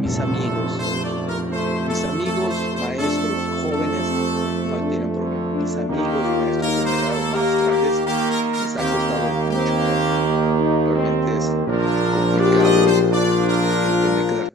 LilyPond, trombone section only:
\new Staff \with { instrumentName = "Trombone section" } { \clef bass \time 4/4 \key f \mixolydian \tempo 4 = 83 << { a4 a4 a4 a4 | a4 a2. | bes4 bes4 bes4 bes4 | bes4 bes2 c'4 |
d'4 d'4 d'2 | } \\ { c4 c4 c4 c4 | c4 c2 d4 | ees4 ees4 ees4 ees4 | ees4 ees2. |
f4 f4 f2 | } >> }